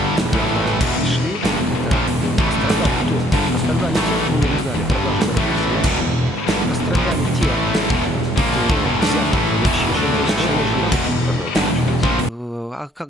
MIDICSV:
0, 0, Header, 1, 6, 480
1, 0, Start_track
1, 0, Tempo, 630915
1, 607, Time_signature, 4, 2, 24, 8
1, 4928, Tempo, 636267
1, 9311, End_track
2, 0, Start_track
2, 0, Title_t, "Distorted electric guitar"
2, 0, Program_c, 0, 30
2, 0, Note_on_c, 0, 43, 90
2, 0, Note_on_c, 0, 50, 108
2, 0, Note_on_c, 0, 55, 95
2, 125, Note_off_c, 0, 43, 0
2, 128, Note_off_c, 0, 50, 0
2, 130, Note_off_c, 0, 55, 0
2, 137, Note_on_c, 0, 40, 62
2, 140, Note_on_c, 0, 47, 77
2, 244, Note_off_c, 0, 47, 0
2, 247, Note_on_c, 0, 45, 94
2, 250, Note_on_c, 0, 52, 106
2, 252, Note_off_c, 0, 40, 0
2, 252, Note_on_c, 0, 57, 103
2, 600, Note_off_c, 0, 45, 0
2, 601, Note_off_c, 0, 52, 0
2, 602, Note_off_c, 0, 57, 0
2, 605, Note_on_c, 0, 40, 104
2, 615, Note_on_c, 0, 47, 125
2, 719, Note_off_c, 0, 40, 0
2, 723, Note_off_c, 0, 47, 0
2, 726, Note_on_c, 0, 40, 72
2, 735, Note_on_c, 0, 47, 79
2, 918, Note_off_c, 0, 40, 0
2, 923, Note_off_c, 0, 47, 0
2, 1086, Note_on_c, 0, 43, 94
2, 1099, Note_on_c, 0, 50, 108
2, 1199, Note_off_c, 0, 43, 0
2, 1205, Note_off_c, 0, 50, 0
2, 1220, Note_on_c, 0, 40, 65
2, 1225, Note_on_c, 0, 47, 80
2, 1320, Note_off_c, 0, 40, 0
2, 1325, Note_off_c, 0, 47, 0
2, 1329, Note_on_c, 0, 40, 72
2, 1334, Note_on_c, 0, 47, 78
2, 1447, Note_off_c, 0, 40, 0
2, 1450, Note_off_c, 0, 47, 0
2, 1455, Note_on_c, 0, 46, 91
2, 1460, Note_on_c, 0, 53, 105
2, 1563, Note_off_c, 0, 46, 0
2, 1566, Note_off_c, 0, 53, 0
2, 1580, Note_on_c, 0, 40, 60
2, 1586, Note_on_c, 0, 47, 69
2, 1692, Note_off_c, 0, 40, 0
2, 1696, Note_off_c, 0, 47, 0
2, 1705, Note_on_c, 0, 40, 68
2, 1710, Note_on_c, 0, 47, 73
2, 1812, Note_off_c, 0, 47, 0
2, 1815, Note_off_c, 0, 40, 0
2, 1815, Note_on_c, 0, 45, 94
2, 1821, Note_on_c, 0, 52, 100
2, 1823, Note_on_c, 0, 57, 97
2, 2163, Note_off_c, 0, 45, 0
2, 2165, Note_off_c, 0, 52, 0
2, 2167, Note_off_c, 0, 57, 0
2, 2175, Note_on_c, 0, 40, 95
2, 2187, Note_on_c, 0, 47, 100
2, 2283, Note_off_c, 0, 40, 0
2, 2286, Note_off_c, 0, 47, 0
2, 2295, Note_on_c, 0, 47, 66
2, 2297, Note_on_c, 0, 40, 67
2, 2482, Note_off_c, 0, 47, 0
2, 2483, Note_off_c, 0, 40, 0
2, 2531, Note_on_c, 0, 43, 107
2, 2536, Note_on_c, 0, 50, 112
2, 2641, Note_off_c, 0, 43, 0
2, 2643, Note_off_c, 0, 50, 0
2, 2652, Note_on_c, 0, 40, 56
2, 2657, Note_on_c, 0, 47, 83
2, 2762, Note_off_c, 0, 40, 0
2, 2762, Note_off_c, 0, 47, 0
2, 2771, Note_on_c, 0, 47, 75
2, 2772, Note_on_c, 0, 40, 64
2, 2878, Note_off_c, 0, 40, 0
2, 2881, Note_off_c, 0, 47, 0
2, 2888, Note_on_c, 0, 40, 68
2, 2890, Note_on_c, 0, 47, 78
2, 3006, Note_off_c, 0, 40, 0
2, 3008, Note_off_c, 0, 47, 0
2, 3013, Note_on_c, 0, 45, 94
2, 3016, Note_on_c, 0, 52, 105
2, 3019, Note_on_c, 0, 57, 101
2, 3242, Note_off_c, 0, 45, 0
2, 3244, Note_off_c, 0, 52, 0
2, 3245, Note_off_c, 0, 57, 0
2, 3247, Note_on_c, 0, 47, 75
2, 3252, Note_on_c, 0, 40, 65
2, 3350, Note_off_c, 0, 40, 0
2, 3360, Note_off_c, 0, 47, 0
2, 3360, Note_on_c, 0, 40, 83
2, 3370, Note_on_c, 0, 47, 97
2, 3475, Note_off_c, 0, 40, 0
2, 3480, Note_off_c, 0, 47, 0
2, 3609, Note_on_c, 0, 40, 57
2, 3613, Note_on_c, 0, 47, 66
2, 3724, Note_off_c, 0, 40, 0
2, 3727, Note_on_c, 0, 43, 81
2, 3728, Note_off_c, 0, 47, 0
2, 3731, Note_on_c, 0, 50, 100
2, 3732, Note_on_c, 0, 55, 92
2, 3955, Note_off_c, 0, 43, 0
2, 3958, Note_on_c, 0, 40, 65
2, 3961, Note_off_c, 0, 50, 0
2, 3962, Note_off_c, 0, 55, 0
2, 3964, Note_on_c, 0, 47, 79
2, 4078, Note_off_c, 0, 47, 0
2, 4081, Note_on_c, 0, 45, 86
2, 4082, Note_off_c, 0, 40, 0
2, 4082, Note_on_c, 0, 52, 97
2, 4090, Note_on_c, 0, 57, 91
2, 4437, Note_off_c, 0, 45, 0
2, 4437, Note_on_c, 0, 40, 104
2, 4438, Note_off_c, 0, 52, 0
2, 4442, Note_off_c, 0, 57, 0
2, 4447, Note_on_c, 0, 47, 115
2, 4542, Note_off_c, 0, 40, 0
2, 4551, Note_on_c, 0, 40, 64
2, 4552, Note_off_c, 0, 47, 0
2, 4561, Note_on_c, 0, 47, 74
2, 4752, Note_off_c, 0, 40, 0
2, 4757, Note_off_c, 0, 47, 0
2, 4920, Note_on_c, 0, 43, 94
2, 4927, Note_on_c, 0, 50, 97
2, 5037, Note_off_c, 0, 43, 0
2, 5040, Note_off_c, 0, 50, 0
2, 5046, Note_on_c, 0, 40, 60
2, 5050, Note_on_c, 0, 47, 63
2, 5161, Note_off_c, 0, 40, 0
2, 5162, Note_off_c, 0, 47, 0
2, 5170, Note_on_c, 0, 40, 68
2, 5171, Note_on_c, 0, 47, 69
2, 5269, Note_off_c, 0, 47, 0
2, 5272, Note_on_c, 0, 46, 94
2, 5278, Note_on_c, 0, 53, 107
2, 5288, Note_off_c, 0, 40, 0
2, 5392, Note_off_c, 0, 46, 0
2, 5394, Note_on_c, 0, 40, 63
2, 5395, Note_off_c, 0, 53, 0
2, 5396, Note_on_c, 0, 47, 70
2, 5501, Note_off_c, 0, 40, 0
2, 5506, Note_off_c, 0, 47, 0
2, 5510, Note_on_c, 0, 40, 60
2, 5515, Note_on_c, 0, 47, 70
2, 5629, Note_off_c, 0, 47, 0
2, 5632, Note_on_c, 0, 45, 90
2, 5638, Note_off_c, 0, 40, 0
2, 5641, Note_on_c, 0, 52, 103
2, 5643, Note_on_c, 0, 57, 109
2, 5988, Note_on_c, 0, 40, 91
2, 5991, Note_off_c, 0, 45, 0
2, 5995, Note_off_c, 0, 52, 0
2, 5996, Note_off_c, 0, 57, 0
2, 5997, Note_on_c, 0, 47, 100
2, 6102, Note_off_c, 0, 40, 0
2, 6106, Note_off_c, 0, 47, 0
2, 6111, Note_on_c, 0, 40, 58
2, 6115, Note_on_c, 0, 47, 68
2, 6310, Note_off_c, 0, 40, 0
2, 6311, Note_off_c, 0, 47, 0
2, 6350, Note_on_c, 0, 46, 104
2, 6356, Note_on_c, 0, 58, 113
2, 6358, Note_on_c, 0, 53, 115
2, 6582, Note_off_c, 0, 46, 0
2, 6585, Note_on_c, 0, 50, 98
2, 6588, Note_off_c, 0, 53, 0
2, 6591, Note_on_c, 0, 57, 110
2, 6593, Note_off_c, 0, 58, 0
2, 6707, Note_off_c, 0, 50, 0
2, 6710, Note_off_c, 0, 57, 0
2, 6710, Note_on_c, 0, 40, 92
2, 6718, Note_on_c, 0, 47, 98
2, 6820, Note_off_c, 0, 47, 0
2, 6823, Note_on_c, 0, 50, 97
2, 6826, Note_on_c, 0, 57, 106
2, 6829, Note_off_c, 0, 40, 0
2, 6836, Note_on_c, 0, 62, 114
2, 7063, Note_off_c, 0, 50, 0
2, 7066, Note_on_c, 0, 45, 94
2, 7067, Note_off_c, 0, 57, 0
2, 7070, Note_on_c, 0, 52, 100
2, 7072, Note_off_c, 0, 62, 0
2, 7075, Note_on_c, 0, 57, 103
2, 7306, Note_on_c, 0, 40, 83
2, 7308, Note_off_c, 0, 45, 0
2, 7310, Note_off_c, 0, 52, 0
2, 7313, Note_off_c, 0, 57, 0
2, 7313, Note_on_c, 0, 47, 100
2, 7322, Note_on_c, 0, 52, 104
2, 7548, Note_off_c, 0, 40, 0
2, 7551, Note_off_c, 0, 47, 0
2, 7554, Note_on_c, 0, 50, 98
2, 7555, Note_off_c, 0, 52, 0
2, 7558, Note_on_c, 0, 57, 96
2, 7564, Note_on_c, 0, 62, 104
2, 7782, Note_off_c, 0, 50, 0
2, 7782, Note_on_c, 0, 45, 83
2, 7791, Note_off_c, 0, 57, 0
2, 7791, Note_on_c, 0, 52, 102
2, 7794, Note_off_c, 0, 62, 0
2, 7794, Note_on_c, 0, 57, 104
2, 8263, Note_on_c, 0, 40, 108
2, 8265, Note_off_c, 0, 45, 0
2, 8268, Note_on_c, 0, 47, 115
2, 8272, Note_off_c, 0, 52, 0
2, 8273, Note_off_c, 0, 57, 0
2, 8387, Note_off_c, 0, 40, 0
2, 8390, Note_off_c, 0, 47, 0
2, 8399, Note_on_c, 0, 40, 65
2, 8403, Note_on_c, 0, 47, 69
2, 8595, Note_off_c, 0, 40, 0
2, 8597, Note_off_c, 0, 47, 0
2, 8762, Note_on_c, 0, 43, 105
2, 8765, Note_on_c, 0, 50, 125
2, 8871, Note_off_c, 0, 43, 0
2, 8874, Note_off_c, 0, 50, 0
2, 8874, Note_on_c, 0, 40, 64
2, 8877, Note_on_c, 0, 47, 64
2, 8993, Note_off_c, 0, 40, 0
2, 8995, Note_off_c, 0, 47, 0
2, 9002, Note_on_c, 0, 40, 72
2, 9004, Note_on_c, 0, 47, 73
2, 9113, Note_off_c, 0, 47, 0
2, 9116, Note_on_c, 0, 46, 85
2, 9117, Note_on_c, 0, 53, 99
2, 9126, Note_off_c, 0, 40, 0
2, 9232, Note_on_c, 0, 40, 62
2, 9235, Note_off_c, 0, 46, 0
2, 9236, Note_off_c, 0, 53, 0
2, 9239, Note_on_c, 0, 47, 69
2, 9311, Note_off_c, 0, 40, 0
2, 9311, Note_off_c, 0, 47, 0
2, 9311, End_track
3, 0, Start_track
3, 0, Title_t, "Picked electric bass"
3, 0, Program_c, 1, 34
3, 0, Note_on_c, 1, 31, 93
3, 116, Note_off_c, 1, 31, 0
3, 137, Note_on_c, 1, 28, 82
3, 244, Note_off_c, 1, 28, 0
3, 253, Note_on_c, 1, 33, 101
3, 585, Note_off_c, 1, 33, 0
3, 614, Note_on_c, 1, 28, 94
3, 722, Note_off_c, 1, 28, 0
3, 736, Note_on_c, 1, 28, 78
3, 955, Note_off_c, 1, 28, 0
3, 1096, Note_on_c, 1, 31, 90
3, 1203, Note_off_c, 1, 31, 0
3, 1209, Note_on_c, 1, 28, 91
3, 1319, Note_off_c, 1, 28, 0
3, 1322, Note_on_c, 1, 28, 77
3, 1436, Note_off_c, 1, 28, 0
3, 1454, Note_on_c, 1, 34, 100
3, 1561, Note_off_c, 1, 34, 0
3, 1567, Note_on_c, 1, 28, 79
3, 1678, Note_off_c, 1, 28, 0
3, 1688, Note_on_c, 1, 28, 84
3, 1798, Note_off_c, 1, 28, 0
3, 1815, Note_on_c, 1, 33, 98
3, 2145, Note_off_c, 1, 33, 0
3, 2172, Note_on_c, 1, 28, 98
3, 2280, Note_off_c, 1, 28, 0
3, 2293, Note_on_c, 1, 28, 85
3, 2512, Note_off_c, 1, 28, 0
3, 2530, Note_on_c, 1, 31, 90
3, 2639, Note_off_c, 1, 31, 0
3, 2651, Note_on_c, 1, 28, 84
3, 2760, Note_off_c, 1, 28, 0
3, 2779, Note_on_c, 1, 28, 70
3, 2884, Note_off_c, 1, 28, 0
3, 2894, Note_on_c, 1, 28, 84
3, 3002, Note_off_c, 1, 28, 0
3, 3012, Note_on_c, 1, 33, 95
3, 3232, Note_off_c, 1, 33, 0
3, 3254, Note_on_c, 1, 28, 74
3, 3362, Note_off_c, 1, 28, 0
3, 3369, Note_on_c, 1, 28, 98
3, 3479, Note_off_c, 1, 28, 0
3, 3610, Note_on_c, 1, 28, 83
3, 3720, Note_off_c, 1, 28, 0
3, 3728, Note_on_c, 1, 31, 89
3, 3950, Note_off_c, 1, 31, 0
3, 3967, Note_on_c, 1, 28, 75
3, 4078, Note_off_c, 1, 28, 0
3, 4087, Note_on_c, 1, 33, 91
3, 4422, Note_off_c, 1, 33, 0
3, 4450, Note_on_c, 1, 28, 93
3, 4560, Note_off_c, 1, 28, 0
3, 4571, Note_on_c, 1, 28, 75
3, 4793, Note_off_c, 1, 28, 0
3, 4929, Note_on_c, 1, 31, 89
3, 5040, Note_off_c, 1, 31, 0
3, 5055, Note_on_c, 1, 28, 75
3, 5163, Note_off_c, 1, 28, 0
3, 5168, Note_on_c, 1, 28, 73
3, 5279, Note_off_c, 1, 28, 0
3, 5286, Note_on_c, 1, 34, 96
3, 5398, Note_off_c, 1, 34, 0
3, 5412, Note_on_c, 1, 28, 80
3, 5521, Note_off_c, 1, 28, 0
3, 5528, Note_on_c, 1, 28, 79
3, 5638, Note_off_c, 1, 28, 0
3, 5646, Note_on_c, 1, 33, 97
3, 5980, Note_off_c, 1, 33, 0
3, 6003, Note_on_c, 1, 28, 99
3, 6115, Note_off_c, 1, 28, 0
3, 6124, Note_on_c, 1, 28, 79
3, 6347, Note_off_c, 1, 28, 0
3, 6359, Note_on_c, 1, 34, 92
3, 6585, Note_off_c, 1, 34, 0
3, 6601, Note_on_c, 1, 38, 91
3, 6714, Note_off_c, 1, 38, 0
3, 6724, Note_on_c, 1, 28, 91
3, 6835, Note_off_c, 1, 28, 0
3, 6847, Note_on_c, 1, 38, 96
3, 7069, Note_off_c, 1, 38, 0
3, 7085, Note_on_c, 1, 33, 102
3, 7308, Note_off_c, 1, 33, 0
3, 7322, Note_on_c, 1, 28, 94
3, 7547, Note_off_c, 1, 28, 0
3, 7559, Note_on_c, 1, 38, 92
3, 7785, Note_off_c, 1, 38, 0
3, 7806, Note_on_c, 1, 33, 105
3, 8256, Note_off_c, 1, 33, 0
3, 8283, Note_on_c, 1, 28, 94
3, 8396, Note_off_c, 1, 28, 0
3, 8402, Note_on_c, 1, 28, 77
3, 8628, Note_off_c, 1, 28, 0
3, 8759, Note_on_c, 1, 31, 96
3, 8873, Note_off_c, 1, 31, 0
3, 8877, Note_on_c, 1, 28, 82
3, 8989, Note_off_c, 1, 28, 0
3, 8993, Note_on_c, 1, 28, 84
3, 9112, Note_off_c, 1, 28, 0
3, 9119, Note_on_c, 1, 34, 99
3, 9230, Note_off_c, 1, 34, 0
3, 9235, Note_on_c, 1, 28, 77
3, 9311, Note_off_c, 1, 28, 0
3, 9311, End_track
4, 0, Start_track
4, 0, Title_t, "Muted distorted electric guitar strokes"
4, 3491, Note_on_c, 9, 29, 57
4, 3567, Note_off_c, 9, 29, 0
4, 9311, End_track
5, 0, Start_track
5, 0, Title_t, "Muted picked electric bass strokes"
5, 3494, Note_on_c, 9, 29, 39
5, 3570, Note_off_c, 9, 29, 0
5, 9311, End_track
6, 0, Start_track
6, 0, Title_t, "Drums"
6, 130, Note_on_c, 9, 46, 59
6, 136, Note_on_c, 9, 38, 112
6, 206, Note_off_c, 9, 46, 0
6, 212, Note_off_c, 9, 38, 0
6, 252, Note_on_c, 9, 36, 112
6, 328, Note_off_c, 9, 36, 0
6, 499, Note_on_c, 9, 38, 30
6, 575, Note_off_c, 9, 38, 0
6, 615, Note_on_c, 9, 36, 119
6, 617, Note_on_c, 9, 49, 105
6, 691, Note_off_c, 9, 36, 0
6, 693, Note_off_c, 9, 49, 0
6, 1101, Note_on_c, 9, 46, 65
6, 1107, Note_on_c, 9, 38, 114
6, 1177, Note_off_c, 9, 46, 0
6, 1183, Note_off_c, 9, 38, 0
6, 1455, Note_on_c, 9, 36, 111
6, 1531, Note_off_c, 9, 36, 0
6, 1578, Note_on_c, 9, 46, 56
6, 1654, Note_off_c, 9, 46, 0
6, 1813, Note_on_c, 9, 36, 118
6, 1889, Note_off_c, 9, 36, 0
6, 2049, Note_on_c, 9, 46, 68
6, 2055, Note_on_c, 9, 38, 110
6, 2125, Note_off_c, 9, 46, 0
6, 2131, Note_off_c, 9, 38, 0
6, 2170, Note_on_c, 9, 36, 107
6, 2246, Note_off_c, 9, 36, 0
6, 2421, Note_on_c, 9, 38, 32
6, 2497, Note_off_c, 9, 38, 0
6, 2527, Note_on_c, 9, 36, 104
6, 2527, Note_on_c, 9, 46, 72
6, 2603, Note_off_c, 9, 36, 0
6, 2603, Note_off_c, 9, 46, 0
6, 3002, Note_on_c, 9, 46, 70
6, 3009, Note_on_c, 9, 38, 114
6, 3079, Note_off_c, 9, 46, 0
6, 3085, Note_off_c, 9, 38, 0
6, 3366, Note_on_c, 9, 36, 112
6, 3442, Note_off_c, 9, 36, 0
6, 3486, Note_on_c, 9, 46, 53
6, 3562, Note_off_c, 9, 46, 0
6, 3727, Note_on_c, 9, 36, 112
6, 3803, Note_off_c, 9, 36, 0
6, 3963, Note_on_c, 9, 46, 56
6, 3969, Note_on_c, 9, 38, 108
6, 4039, Note_off_c, 9, 46, 0
6, 4045, Note_off_c, 9, 38, 0
6, 4085, Note_on_c, 9, 36, 110
6, 4161, Note_off_c, 9, 36, 0
6, 4439, Note_on_c, 9, 57, 95
6, 4446, Note_on_c, 9, 36, 111
6, 4515, Note_off_c, 9, 57, 0
6, 4522, Note_off_c, 9, 36, 0
6, 4929, Note_on_c, 9, 46, 59
6, 4935, Note_on_c, 9, 38, 117
6, 5004, Note_off_c, 9, 46, 0
6, 5010, Note_off_c, 9, 38, 0
6, 5286, Note_on_c, 9, 36, 110
6, 5361, Note_off_c, 9, 36, 0
6, 5406, Note_on_c, 9, 46, 59
6, 5481, Note_off_c, 9, 46, 0
6, 5645, Note_on_c, 9, 36, 112
6, 5720, Note_off_c, 9, 36, 0
6, 5882, Note_on_c, 9, 46, 63
6, 5888, Note_on_c, 9, 38, 111
6, 5957, Note_off_c, 9, 46, 0
6, 5963, Note_off_c, 9, 38, 0
6, 6003, Note_on_c, 9, 36, 109
6, 6079, Note_off_c, 9, 36, 0
6, 6245, Note_on_c, 9, 38, 30
6, 6320, Note_off_c, 9, 38, 0
6, 6357, Note_on_c, 9, 46, 68
6, 6360, Note_on_c, 9, 36, 116
6, 6433, Note_off_c, 9, 46, 0
6, 6435, Note_off_c, 9, 36, 0
6, 6601, Note_on_c, 9, 36, 107
6, 6677, Note_off_c, 9, 36, 0
6, 6845, Note_on_c, 9, 46, 69
6, 6851, Note_on_c, 9, 38, 122
6, 6921, Note_off_c, 9, 46, 0
6, 6927, Note_off_c, 9, 38, 0
6, 7082, Note_on_c, 9, 36, 99
6, 7157, Note_off_c, 9, 36, 0
6, 7322, Note_on_c, 9, 36, 102
6, 7328, Note_on_c, 9, 46, 60
6, 7397, Note_off_c, 9, 36, 0
6, 7403, Note_off_c, 9, 46, 0
6, 7800, Note_on_c, 9, 46, 54
6, 7806, Note_on_c, 9, 38, 111
6, 7876, Note_off_c, 9, 46, 0
6, 7882, Note_off_c, 9, 38, 0
6, 8278, Note_on_c, 9, 49, 105
6, 8279, Note_on_c, 9, 36, 106
6, 8353, Note_off_c, 9, 49, 0
6, 8355, Note_off_c, 9, 36, 0
6, 8754, Note_on_c, 9, 46, 64
6, 8760, Note_on_c, 9, 38, 122
6, 8829, Note_off_c, 9, 46, 0
6, 8835, Note_off_c, 9, 38, 0
6, 9119, Note_on_c, 9, 36, 101
6, 9195, Note_off_c, 9, 36, 0
6, 9238, Note_on_c, 9, 46, 54
6, 9311, Note_off_c, 9, 46, 0
6, 9311, End_track
0, 0, End_of_file